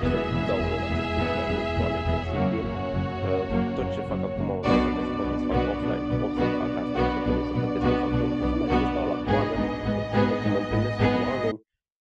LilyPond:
<<
  \new Staff \with { instrumentName = "Violin section" } { \time 4/4 \key b \major \tempo 4 = 104 e''1 | cis''2.~ cis''8 r8 | d''1~ | d''1 |
dis''1 | }
  \new Staff \with { instrumentName = "Violin section" } { \time 4/4 \key b \major gis'1 | fis'2.~ fis'8 r8 | fis'8 d'8 b8 fis'8 d'8 b8 fis'8 r8 | fis'8 d'8 b8 fis'8 d'8 b8 fis'8 r8 |
gis'8 dis'8 b8 gis'8 dis'8 b8 gis'8 r8 | }
  \new Staff \with { instrumentName = "French horn section" } { \time 4/4 \key b \major <gis e'>1 | <ais cis'>2.~ <ais cis'>8 r8 | <b d'>1~ | <b d'>1 |
<b dis'>1 | }
  \new Staff \with { instrumentName = "Viola section" } { \time 4/4 \key b \major b8 b8 gis8 b8 b8 b8 gis8 b8 | ais8 ais8 fis8 ais8 ais8 ais8 fis8 ais8 | b8 b8 b8 b8 b8 b8 b8 r8 | b8 b8 b8 b8 b8 b8 b8 r8 |
b8 b8 b8 b8 b8 b8 b8 r8 | }
  \new Staff \with { instrumentName = "Cello section" } { \clef bass \time 4/4 \key b \major e,8 e,8 e,8 e,8 e,8 e,8 e,8 e,8 | fis,8 fis,8 fis,8 fis,8 fis,8 fis,8 fis,8 fis,8 | b,8 b,8 b,8 b,8 b,8 b,8 b,8 r8 | b,8 b,8 b,8 b,8 b,8 b,8 b,8 r8 |
gis,8 gis,8 gis,8 gis,8 gis,8 gis,8 gis,8 r8 | }
  \new Staff \with { instrumentName = "Double bass section" } { \clef bass \time 4/4 \key b \major e,,8 e,,8 e,,8 e,,8 e,,8 e,,8 e,,8 e,,8 | fis,,8 fis,,8 fis,,8 fis,,8 fis,,8 fis,,8 fis,,8 fis,,8 | b,,8 b,,8 b,,8 b,,8 b,,8 b,,8 b,,8 r8 | b,,8 b,,8 b,,8 b,,8 b,,8 b,,8 b,,8 r8 |
gis,,8 gis,,8 gis,,8 gis,,8 gis,,8 gis,,8 gis,,8 r8 | }
>>